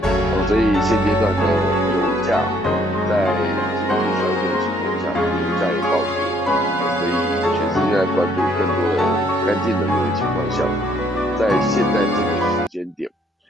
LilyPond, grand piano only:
\new Staff \with { instrumentName = "Grand piano" } { \time 4/4 \key fis \minor \tempo 4 = 96 << { <cis' a' cis''>4 <fis'' a''>4 <gis' gis''>4. <fis' fis''>8 | <dis' bis' dis''>4 <eis' eis''>4 <fis' dis'' fis''>4. r8 | <eis' cis'' eis''>4 <cis'' gis'' cis'''>4 <b' gis'' b''>4. <a' a''>8 | <fis' cis'' fis''>4 <gis' gis''>4 <a' fis'' a''>4. <gis' gis''>8 |
<fis' d'' fis''>2 <cis'' gis'' cis'''>4. <b' b''>8 | } \\ { fis,16 cis16 fis16 cis'16 a'16 fis'16 cis''16 a''16 cis''16 a''16 cis''16 a'16 cis'16 fis16 cis16 fis16 | fis,16 fis16 gis16 bis16 gis'16 bis16 bis'16 gis''16 bis'16 gis''16 bis'16 gis'16 bis16 gis16 fis16 gis16 | eis,16 eis16 gis16 cis'16 gis'16 cis'16 cis''16 gis''16 cis''16 gis''16 cis''16 gis'16 cis'16 gis16 eis16 gis16 | fis,16 cis16 a16 cis'16 fis'16 a'16 cis''16 fis''16 cis''16 fis''16 cis''16 fis'16 cis'16 a16 cis16 a16 |
b,,16 fis,16 b16 d'16 fis'16 b'16 d''16 fis''16 cis,16 gis,16 b16 d'16 eis'16 b'16 d''16 eis''16 | } >> }